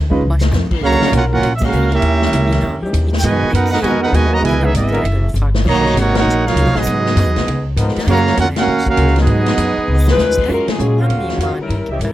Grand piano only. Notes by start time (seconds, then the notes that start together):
0.10 G#3 C#4 D#4 F4 B4
10.48 G#3 C#4 F4 F#4 A#4
10.78 G#3 C#4 F4 F#4 C#5